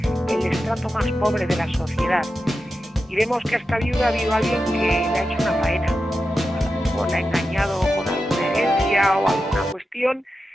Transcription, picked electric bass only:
\new Staff \with { instrumentName = "Picked electric bass" } { \clef bass \time 4/4 \key d \dorian \tempo 4 = 123 e,,8 r16 e,,16 e,,8 e,,8 e,,8 e,,8 e,,8 e,,8 | r8. g,,16 g,,8 g,,8 g,,8 g,,8 g,,8 g,,8 | d,8 d,8 d,8 d,8 d,8 d,8 d,8 dis,8 | e,8 e,8 e,8 e,8 e,8 e,8 e,8 fis,,8 |
g,,8 g,,8 g,,8 g,,8 g,,8 g,,8 g,,8 fis,,8 | }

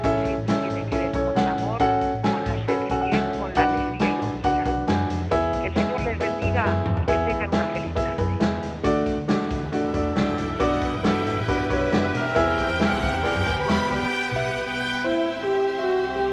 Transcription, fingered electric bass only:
\new Staff \with { instrumentName = "Fingered electric bass" } { \clef bass \time 4/4 \key a \major \tempo 4 = 136 a,,8 r16 a,,8 r16 gis,,16 a,,16 r8 b,,8 b,,8 bes,,8 | a,,8 r16 a,,8 r16 gis,,16 a,,16 r8 b,,8 cis,8 c,8 | b,,8 r16 b,,8 r16 a,,16 b,,16 cis,8 b,,8 fis,8 f,8 | r8. e,8 r16 d,16 e,16 r8 fis,8 fis,8 f,8 |
e,8 r16 e,8 r16 d,16 e,16 r8 fis,8 e,8 dis,8 | d,8 r16 d,8 r16 cis,16 d,16 r8 e,8 cis,8 c,8 | b,,8 r16 b,,8 r16 gis,,16 a,,16 r8 b,,8 fis,,8 b,8 | e,8 r16 e,8 r16 d,16 e,16 r16 fis,16 e,16 d,16 e,16 r16 cis,16 b,,16 | }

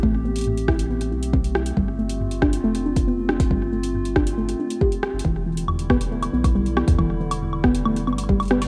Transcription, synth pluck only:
\new Staff \with { instrumentName = "Synth pluck" } { \time 4/4 \key g \mixolydian \tempo 4 = 138 a8 b8 a,8 e'8 b8 e'8 c'8 e'8 | g8 a8 g,8 d'8 a8 d'8 b8 d'8 | g8 a8 g,8 d'8 a8 d'8 g'8 g'8 | e8 e8 e,8 b8 a8 b8 g8 b8 |
e8 e8 e,8 b8 a8 b8 g8 b8 | }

